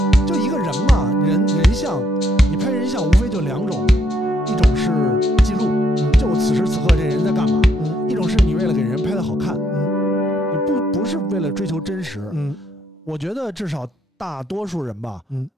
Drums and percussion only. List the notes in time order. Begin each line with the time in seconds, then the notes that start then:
0.13 kick, shaker
0.34 shaker
0.73 shaker
0.88 kick, shaker
1.48 shaker
1.64 kick, shaker
1.85 shaker
2.22 shaker
2.39 kick, shaker
2.60 shaker
2.98 shaker
3.13 kick, shaker
3.34 shaker
3.72 shaker
3.88 kick, shaker
4.10 shaker
4.47 shaker
4.63 kick, shaker
5.22 shaker
5.39 kick, shaker
5.59 shaker
5.97 shaker
6.13 kick, shaker
6.35 shaker
6.72 shaker
6.89 kick, shaker
7.10 shaker
7.18 shaker
7.27 shaker
7.37 shaker
7.47 shaker
7.63 kick, shaker
7.85 shaker
8.23 shaker
8.39 kick, shaker
8.60 shaker
8.97 shaker